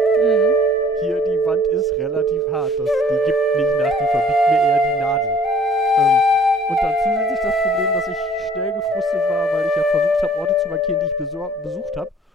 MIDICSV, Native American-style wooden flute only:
0, 0, Header, 1, 2, 480
1, 0, Start_track
1, 0, Tempo, 500000
1, 11608, End_track
2, 0, Start_track
2, 0, Title_t, "Native American-style wooden flute"
2, 0, Program_c, 0, 77
2, 58, Note_on_c, 0, 76, 56
2, 143, Note_on_c, 0, 74, 67
2, 158, Note_off_c, 0, 76, 0
2, 812, Note_off_c, 0, 74, 0
2, 2749, Note_on_c, 0, 74, 62
2, 2822, Note_on_c, 0, 72, 61
2, 2837, Note_off_c, 0, 74, 0
2, 2886, Note_on_c, 0, 74, 65
2, 2900, Note_off_c, 0, 72, 0
2, 3696, Note_on_c, 0, 77, 76
2, 3711, Note_off_c, 0, 74, 0
2, 3756, Note_on_c, 0, 79, 66
2, 3770, Note_off_c, 0, 77, 0
2, 3829, Note_on_c, 0, 77, 82
2, 3843, Note_off_c, 0, 79, 0
2, 5227, Note_on_c, 0, 79, 89
2, 5242, Note_off_c, 0, 77, 0
2, 6504, Note_on_c, 0, 77, 69
2, 6518, Note_off_c, 0, 79, 0
2, 6876, Note_on_c, 0, 76, 85
2, 6890, Note_off_c, 0, 77, 0
2, 8305, Note_off_c, 0, 76, 0
2, 8483, Note_on_c, 0, 76, 45
2, 8563, Note_on_c, 0, 74, 73
2, 8577, Note_off_c, 0, 76, 0
2, 10707, Note_off_c, 0, 74, 0
2, 11608, End_track
0, 0, End_of_file